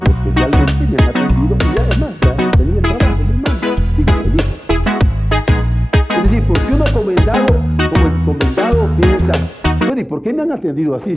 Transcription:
<<
  \new Staff \with { instrumentName = "Synth stab" } { \time 4/4 \key gis \minor \tempo 4 = 97 r8 <dis' fis'>16 <fis b dis' fis'>16 r8 <dis' gis'>16 <fis b dis' fis'>16 r8 <fis b dis' fis'>16 r8. <dis' fis'>16 <fis b dis' fis'>16 | r8 <e' gis'>16 <gis b e' gis'>16 r8 <e' b'>16 <gis b e' b'>16 r8 <gis b e' gis'>16 r8. <e' gis'>16 <gis b e' fis'>16 | r8 <dis' gis'>16 <gis b dis' gis'>16 r8 <dis' gis'>16 <gis b dis' gis'>16 r8 <gis b dis' gis'>16 r8. <dis' gis'>16 <gis b dis' gis'>16 | r8 <dis' fis'>16 <fis ais dis' fis'>16 r8 <dis' fis'>16 <fis ais dis' fis'>16 r8 <fis ais dis' gis'>16 r8. <dis' fis'>16 <fis ais dis' fis'>16 | }
  \new Staff \with { instrumentName = "Fretless electric bass" } { \clef bass \time 4/4 \key gis \minor b,,8. cis,8. r8 b,,8. b,,8 r16 b,,16 r16 | e,,8. fis,,8. r8 e,,8. fis,,8 r16 e,,16 r16 | gis,,8. ais,,8. r8 gis,,8. gis,,8 r16 gis,,16 r16 | dis,8. e,8. r8 dis,8. e,8 r16 dis,16 r16 | }
  \new DrumStaff \with { instrumentName = "Drums" } \drummode { \time 4/4 bd8. bd16 sn8 bd8 r8 <bd ss sn>16 ss16 sn8 bd8 | bd8. bd16 r8 <bd ss sn>8 r8 bd8 <ss sn>4 | bd8. bd16 r8 bd8 r8 <bd ss sn>8 sn8 bd8 | bd8. bd16 r8 <bd ss sn>8 r8 bd8 <ss sn>4 | }
>>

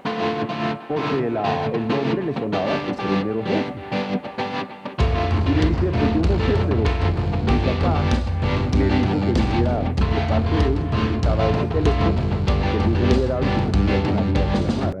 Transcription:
<<
  \new Staff \with { instrumentName = "Overdriven electric guitar" } { \time 4/4 \key g \mixolydian \tempo 4 = 96 <a, d a f'>16 <a, d a f'>16 r16 <a, d a f'>16 r8 <a, d a f'>16 r8 <a, d a f'>16 r8 <a, d a f'>16 r8. | <g b d' g'>16 <g b d' g'>16 r16 <g b d' g'>16 r8 <g b d' g'>16 r8 <g b d' g'>16 r8 <g b d' g'>16 r8. | <a, d a f'>16 <a, d a f'>16 r16 <a, d a f'>16 r8 <a, d a f'>16 r8 <a, d a f'>16 r8 <a, d a f'>16 r8. | <g b d' g'>16 <g b d' g'>16 r16 <g b d' g'>16 r8 <g b d' g'>16 r8 <g b d' g'>16 r8 <g b d' g'>16 r8. |
<a, d a f'>16 <a, d a f'>16 r16 <a, d a f'>16 r8 <a, d a f'>16 r8 <a, d a f'>16 r8 <a, d a f'>16 r8. | <g b d' g'>16 <g b d' g'>16 r16 <g b d' g'>16 r8 <g b d' g'>16 r8 <g b d' g'>16 r8 <g b d' g'>16 r8. | }
  \new Staff \with { instrumentName = "Picked electric bass" } { \clef bass \time 4/4 \key g \mixolydian r1 | r1 | d,,16 r16 d,,4 d,,8 a,,8. d,,16 r16 fis,,16 g,,8~ | g,,8 g,,8 r8 g,,8 g,8 g,8 e,,4 |
d,,16 r16 d,,4 d,,8 a,,8. d,,16 r16 c,16 g,,8~ | g,,8 g,,8 r8 g,,8 g,8 g,8 g,,4 | }
  \new DrumStaff \with { instrumentName = "Drums" } \drummode { \time 4/4 r4 r4 r4 r4 | r4 r4 r4 r4 | <bd tomfh>8 tomfh8 bd16 tomfh16 toml8 <bd tomfh>8 <tomfh toml>8 bd16 tomfh16 toml8 | <bd tomfh>8 tomfh8 <bd sn>16 tomfh16 toml16 toml16 <bd tomfh>8 <tomfh toml>8 <bd sn>16 tomfh16 toml8 |
<bd tomfh>8 tomfh8 bd16 tomfh16 toml8 <bd tomfh>8 <tomfh toml>8 bd16 tomfh16 toml8 | <bd tomfh>8 tomfh8 <bd sn>16 tomfh16 toml16 toml16 <bd tomfh>8 <tomfh toml>8 <bd tommh>16 sn16 sn16 tomfh16 | }
>>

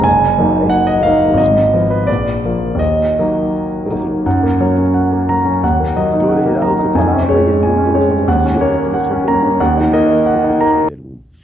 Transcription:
<<
  \new Staff \with { instrumentName = "Grand piano" } { \time 2/4 \key ees \minor \tempo 4 = 90 aes''4 ges''16 ees''16 f''8 | ees''8. ces''16 d''4 | ees''4 r4 | \key fis \major fis''8 cis''8 fis''8 ais''8 |
fis''8 dis''8 fis''8 ais''8 | gis''8 cis''8 gis''8 cis''8 | fis''8 cis''8 fis''8 ais''8 | \key ees \minor ges''8 ees''8 ges''8 bes''8 | }
  \new Staff \with { instrumentName = "Grand piano" } { \time 2/4 \key ees \minor ges,,8 <ges bes ees'>4 <ges bes ees'>8 | aes,,8 <f ces' f'>8 bes,,8 <f bes f'>8 | ees,8 <ges bes ees'>4 <ges bes ees'>8 | \key fis \major fis,16 ais16 fis16 cis'8 ais16 fis16 cis'16 |
dis,16 ais16 fis16 dis'8 ais16 fis16 dis'16 | eis,16 cis'16 gis8 r16 cis'16 gis8 | dis,16 cis'16 ais8 r16 cis'16 ais8 | \key ees \minor ees,16 ees'16 bes8 r16 ees'16 bes8 | }
>>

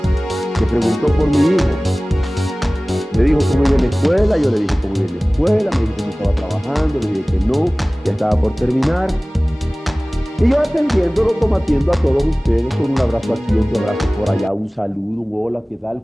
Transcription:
<<
  \new Staff \with { instrumentName = "Analog polysynth" } { \time 4/4 \key gis \minor \tempo 4 = 116 <cis' fis' gis' ais'>8 <cis' fis' gis' ais'>16 r8. <cis' fis' gis' ais'>16 r8. <cis' fis' gis' ais'>4 <cis' fis' gis' ais'>8~ | <cis' fis' gis' ais'>8 <cis' fis' gis' ais'>16 r8. <cis' fis' gis' ais'>16 r8. <cis' fis' gis' ais'>4 <cis' fis' gis' ais'>16 r16 | r1 | r1 |
r1 | r1 | r8 <b dis' gis' ais'>16 r8. <b dis' gis' ais'>16 r8. <b dis' gis' ais'>4 <b gis' ais' dis''>8 | }
  \new Staff \with { instrumentName = "Analog polysynth" } { \time 4/4 \key gis \minor <fis' ais'>4. <dis' fis'>8 <cis' gis'>8 <ais' cis''>4 r8 | <fis' ais'>4. <dis' fis'>8 <cis' gis'>4. r8 | r1 | r1 |
r1 | r1 | r2 <gis' b'>8 <ais' cis''>8 <dis' fis'>8 <e' gis'>8 | }
  \new Staff \with { instrumentName = "String section" } { \time 4/4 \key gis \minor <fis ais cis' gis'>1~ | <fis ais cis' gis'>1 | <dis ais b gis'>1~ | <dis ais b gis'>1 |
<dis g g' ais'>1~ | <dis g g' ais'>1 | <b, b gis'>1 | }
  \new Staff \with { instrumentName = "Analog synth bass" } { \clef bass \time 4/4 \key gis \minor fis,,8 fis,8 fis,,8 fis,8 fis,,8 fis,8 fis,,8 fis,8 | fis,,8 fis,8 fis,,8 fis,8 fis,,8 fis,8 fis,,8 fis,8 | gis,,8 gis,8 gis,,8 gis,8 gis,,8 gis,8 gis,,8 gis,8 | gis,,8 gis,8 gis,,8 gis,8 gis,,8 gis,8 gis,,8 gis,8 |
dis,8 dis,,8 dis,8 dis,,8 dis,8 dis,,8 dis,8 dis,,8 | dis,8 dis,,8 dis,8 dis,,8 dis,8 dis,,8 dis,8 dis,,8 | gis,,8 gis,8 gis,,8 gis,8 gis,,8 gis,8 gis,,8 gis,8 | }
  \new DrumStaff \with { instrumentName = "Drums" } \drummode { \time 4/4 <hh bd>16 hh16 hho16 hh16 <hc hh bd>16 hh16 hho16 hh16 <hh bd>16 hh16 hho16 hh16 <hc hh bd>16 hh16 hho16 hh16 | <hh bd>16 <hc hho>16 hho16 hh16 <hc hh bd>16 hh16 hho16 hh16 <hh bd>16 hh16 hho16 <hh bd>16 <hc hh bd>16 <hh sn>16 hho16 sn16 | <cymc hh bd>16 hh16 hh16 hh16 <hc hh bd>16 hh16 hh16 hh16 <hh bd>16 hh16 hh16 hh16 <hc hh bd>16 hh16 hh16 hh16 | <hh bd>16 <hc hh>16 hh16 hh16 <hc hh bd>16 hh16 hh16 hh16 <hh bd>16 hh16 hh16 <hh bd>16 <hc hh bd>16 hh16 hh16 hh16 |
<hh bd>16 hh16 hh16 hh16 <hc hh bd>16 hh16 hh16 hh16 <hh bd>16 hh16 hh16 hh16 <hc hh bd>16 hh16 hh16 hh16 | <hh bd>16 <hc hh>16 hh16 hh16 <hc hh bd>16 hh16 hh16 hh16 <hh bd>16 hh16 hh16 <hh bd>16 <hc hh bd>16 hh16 hh16 hh16 | <hh bd>16 hh16 <hc hh>16 hh16 <hc hh bd>16 hh16 hh16 hh16 <hh bd>16 hh16 hh16 hh16 <hc hh bd>16 hh16 hh16 hh16 | }
>>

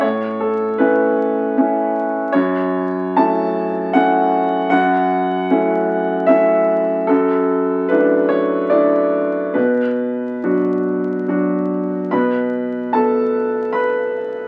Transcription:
\new Staff \with { instrumentName = "Grand piano" } { \time 3/4 \key b \minor \tempo 4 = 75 << { cis''8 a'8 b'4. r8 | cis''4 a''4 fis''4 | fis''2 e''4 | a'4 b'8 cis''8 d''4 |
b'2~ b'8 r8 | <b' b''>4 <a' a''>4 <b' b''>4 | } \\ { a,4 <a cis' e'>4 <a cis' e'>4 | fis,4 <a cis' e'>4 <a cis' e'>4 | fis,4 <a cis' e'>4 <a cis' e'>4 | fis,4 <a d' e'>4 <a d' e'>4 |
b,4 <fis d' fis'>4 <fis d' fis'>4 | b,4 b2 | } >> }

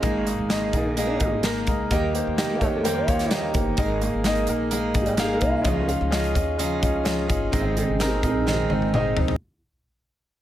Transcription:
<<
  \new Staff \with { instrumentName = "Grand piano" } { \time 4/4 \key aes \major \tempo 4 = 128 <bes ees' aes' ees''>8 <bes ees' aes' ees''>8 <bes ees' aes' ees''>8 <bes ees' aes' ees''>8 <bes ees' aes' ees''>8 <bes ees' aes' ees''>8 <bes ees' aes' bes'>8 <bes ees' aes' ees''>8 | <bes ees' g' ees''>8 <bes ees' g' c''>8 <bes ees' g' ees''>8 <bes ees' g' des''>8 <bes ees' g' c''>8 <bes ees' g' des''>8 <bes ees' g' ees''>8 <bes ees' g' ees''>8 | <bes ees' aes' ees''>8 <bes ees' aes' ees''>8 <bes ees' aes' ees''>8 <bes ees' aes' bes'>8 <bes ees' aes' ees''>8 <bes ees' aes' ees''>8 <bes ees' aes' f''>8 <bes ees' aes' ees''>8 | <des' f' aes' ees''>8 <des' f' aes' f''>8 <des' f' aes' ees''>8 <des' f' aes' ees''>8 <des' f' aes' ees''>8 <des' f' aes' ees''>8 <des' f' aes' ees''>8 <des' f' aes' ees''>8 |
<c' ees' aes' ees''>8 <c' ees' aes' ees''>8 <c' ees' aes' bes'>8 <c' ees' aes' ees''>8 <c' ees' aes' ees''>8 <c' ees' aes' ees''>8 <c' ees' aes' ees''>8 <c' ees' aes' ees''>8 | }
  \new Staff \with { instrumentName = "Grand piano" } { \clef bass \time 4/4 \key aes \major aes,4. r2 r8 | ees4. r2 r8 | aes,4. r2 r8 | des4. r2 r8 |
aes,4. r2 r8 | }
  \new Staff \with { instrumentName = "Steel-string acoustic guitar" } { \time 4/4 \key aes \major <aes bes ees' aes'>4 <aes bes ees' aes'>8 <bes ees' aes'>8 <aes bes ees' aes'>4 <aes bes ees' aes'>4 | <ees g bes ees' g'>4 <g bes ees' g'>8 <bes ees' g'>8 <ees g bes ees' g'>4 <g bes ees' g'>4 | <aes bes ees' aes'>4 <aes bes ees' aes'>8 <bes ees' aes'>8 <aes bes ees' aes'>4 <aes bes ees' aes'>8 <bes ees' aes'>8 | <des f des' ees' aes'>4 <f des' ees' aes'>8 <des' ees' aes'>8 <des f des' ees' aes'>4 <f des' ees' aes'>8 <des' ees' aes'>8 |
<aes, ees aes c' ees' aes'>4 <aes c' ees' aes'>8 <aes c' ees' aes'>8 <aes, ees aes c' ees' aes'>4 <aes c' ees' aes'>4 | }
  \new Staff \with { instrumentName = "Upright bass" } { \clef bass \time 4/4 \key aes \major aes,,8. aes,,8. bes,,4 aes,,4 des,8 | ees,8. ees,8. f,4 ees,4 g,,8 | aes,,8. aes,,8. bes,,4 aes,,4 c,8 | des,8. des,8. ees,4 des,4 g,,8 |
aes,,8. aes,,8. bes,,4 aes,,4 des,8 | }
  \new DrumStaff \with { instrumentName = "Drums" } \drummode { \time 4/4 <hh bd>8 hh8 <hh sn>8 <hh bd>8 hh8 <hh bd>8 <hh sn>8 <hh bd>8 | <hh bd>8 hh8 <hh sn>8 <hh bd>8 hh8 <hh bd>16 <hh sn>16 <hh sn>8 <hh bd>8 | <hh bd>8 hh8 <hh sn>16 hh16 hh8 hh8 <hh bd>16 hh16 <hh sn>8 <hh bd>8 | <hh bd>8 hh8 <hh sn>16 hh16 <hh bd>8 hh8 <hh bd>8 <hh sn>8 <hh bd>8 |
<hh bd>8 hh8 <hh sn>8 <hh bd>8 sn8 tommh16 tommh16 toml8 tomfh16 tomfh16 | }
>>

